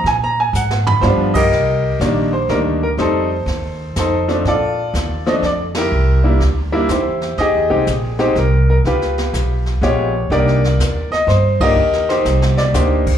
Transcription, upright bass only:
X:1
M:3/4
L:1/8
Q:"Swing" 1/4=123
K:Gphr
V:1 name="Upright bass" clef=bass
B,,2 A,,2 G,,2 | [K:Cm] C,,2 B,,,2 D,,2 | F,,2 E,,2 F,,2 | B,,2 E,,2 F,,2 |
C,,2 D,,2 =E,,2 | (3F,, E,, C,, B,,,2 C,,2 | _D,,2 _C,,2 B,,,2 | C,,2 E,, z G,,2 |
E,,2 C,,2 D,, z |]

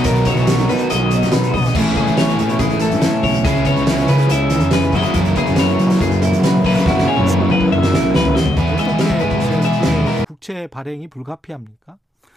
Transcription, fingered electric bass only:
X:1
M:4/4
L:1/16
Q:1/4=141
K:F#mix
V:1 name="Fingered electric bass" clef=bass
B,,,2 z B,,,3 B,,2 B,,,3 B,,3 A,,,2 | =A,,,2 z A,,,3 =A,,2 A,,,3 A,,3 B,,,2 | C,,2 z C,,3 C,2 C,,3 ^E,,3 F,, z | F,,2 z F,,3 F,2 F,,3 F,3 F,2 |
F,,2 z F,,3 F,2 F,,2 B,,,2 C,,2 D,,2 | E,,2 z E,3 G,,3 E,2 z D,,2 z G,, |]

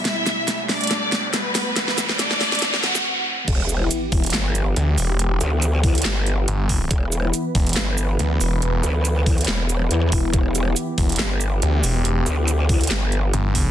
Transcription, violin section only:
X:1
M:4/4
L:1/8
Q:"Swing 16ths" 1/4=140
K:Em
V:1 name="Violin section"
[Ee]3 [Dd]3 [B,B]2- | [B,B]2 [Dd]3 [Ff] z2 | z8 | z8 |
z8 | z8 | z8 | z8 |]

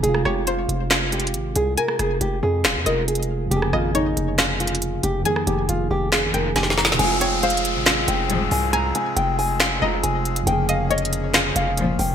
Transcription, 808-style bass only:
X:1
M:4/4
L:1/16
Q:1/4=138
K:Fm
V:1 name="808-style bass" clef=bass
F,,,2 F,,,4 F,,,6 A,,,2 C,,2 | z2 F,,,2 F,,,2 F,,2 E,,, F,, F,,,6 | F,,,2 A,,,4 F,,,8 F,,,2 | z2 F,,,2 F,,,2 F,,,3 A,,, F,,,2 F,,,3 E,,, |
F,,,6- F,,, A,,,3 F,,,4 C,,2- | C,,2 z2 F,,,6 F,,,2 F,,,4 | F,,,8- F,,,2 F,,,4 F,,,2 |]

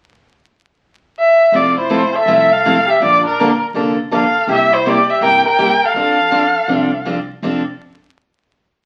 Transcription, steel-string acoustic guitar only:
X:1
M:4/4
L:1/16
Q:"Swing" 1/4=163
K:F
V:1 name="Steel-string acoustic guitar"
z16 | [F,A,CEA]2 z2 [F,A,CEA] z3 [F,A,CEA]2 z2 [F,A,CEA] z3 | [D,F,B,DA]2 z2 [D,F,B,DA] z3 [D,F,B,DA]2 z2 [D,F,B,DA] z3 | [C,G,B,EG]2 z2 [C,G,B,EG] z3 [C,G,B,EG]2 z2 [C,G,B,EG] z3 |
[F,CDA]2 z2 [F,CDA] z3 [F,CDA]2 z2 [F,CDA] z3 | [F,CDA]2 z12 z2 |]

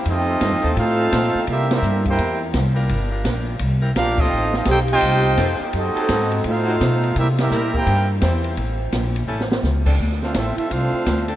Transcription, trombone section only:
X:1
M:4/4
L:1/8
Q:"Swing" 1/4=169
K:Flyd
V:1 name="Trombone section"
[A,C_E]4 [A,CF]4 | [G,_B,E] [G,B,E]2 [B,EG]2 z3 | z6 F [A,C_E]- | [A,C_E] [A,CE] G [CEG]4 z |
[C^DA]4 [A,DF]4 | [G,_B,E] [G,B,E]2 [B,EG]2 z3 | z8 | z [A,CF] E E [A,CF]3 z |]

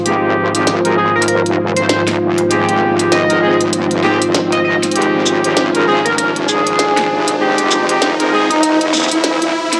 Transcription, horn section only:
X:1
M:4/4
L:1/16
Q:"Swing 16ths" 1/4=98
K:Fm
V:1 name="Horn section"
[A,CEG]3 [A,CEG] z [A,CEB] [A,CEA] z8 z | [A,CEG]3 [A,CEG] z [A,CEB] [A,CEA] z3 [A,CEG] z4 z | [A,CEG]3 [A,CEG] z [A,CEB] [A,CEA] z8 z | [A,CEG]3 [A,CEG] z [A,CEB] [A,CEA] z8 z |]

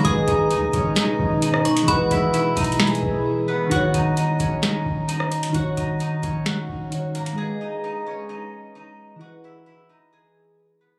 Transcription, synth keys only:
X:1
M:4/4
L:1/8
Q:1/4=131
K:Ebphr
V:1 name="Synth keys"
[A,Ace]8 | [=E,=E^G=B]8 | [E,EGd]8 | [E,EGd]6 [E,EGd]2 |
[A,Ace]8 | [=E,=E^G=B]8 |]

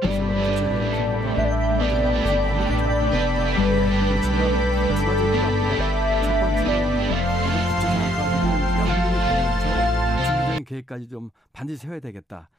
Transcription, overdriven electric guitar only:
X:1
M:4/4
L:1/8
Q:1/4=68
K:Gmix
V:1 name="Overdriven electric guitar"
[G,A,DGB]4 [A,DGB]3 [DGB] | [G,A,DGB]4 [A,DGB]3 [DGB] | [F,A,CFA]4 [A,CFA]3 [CFA] |]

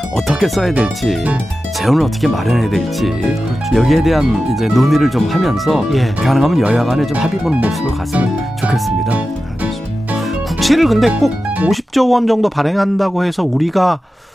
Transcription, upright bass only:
X:1
M:4/4
L:1/8
Q:"Swing" 1/4=245
K:A
V:1 name="Upright bass" clef=bass
D,,4 A,,,4 | A,,,4 E,,4 | A,,,4 E,,,4 | A,,,2 A,,,2 G,,,2 F,,,2 |
E,,,4 B,,,4 | E,,,4 B,,,4 | A,,,4 E,,4 | A,,,4 E,,4 |
D,,4 A,,,4 | A,,,4 E,,,4 | A,,,4 E,,,4 | A,,,4 E,,,4 |]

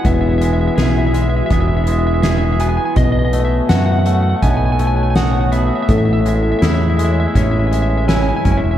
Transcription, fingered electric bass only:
X:1
M:4/4
L:1/16
Q:1/4=82
K:E
V:1 name="Fingered electric bass" clef=bass
E,,,4 B,,,4 E,,,8 | B,,,4 F,,4 B,,,8 | A,,,4 E,,4 A,,,6 F,,, E,,, |]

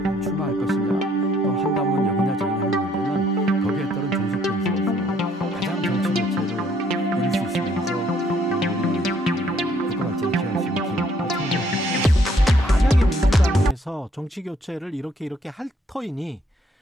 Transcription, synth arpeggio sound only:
X:1
M:4/4
L:1/16
Q:1/4=140
K:Fmix
V:1 name="Synth arpeggio sound" clef=bass
G, z G, z G, z G, z G, G z G, z G, z A | G, z G, z G, z G, z G, G z G, z G, z A | G, z G, z G, z G, z G, G z F, z B, z G, | F, z F, z G, z F, z F, F z F, z F, z G |
F, z F, z G, z F, z F, F z F, z F, z G | F, z F, z G, z F, z F, F z F, z F, z G | F, z F, z G, z F, z F, F z F, z G, z C | G, z G, z G, z G, z G G, z G, z G z D |]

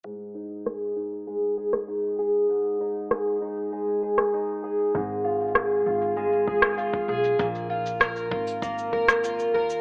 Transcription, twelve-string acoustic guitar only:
X:1
M:4/4
L:1/8
Q:1/4=98
K:A#phr
V:1 name="Twelve-string acoustic guitar"
G,, D G D G, G D G | G,, D G D G, G D G | G,, E G E G, G E G | A,, E A E A, A E A |]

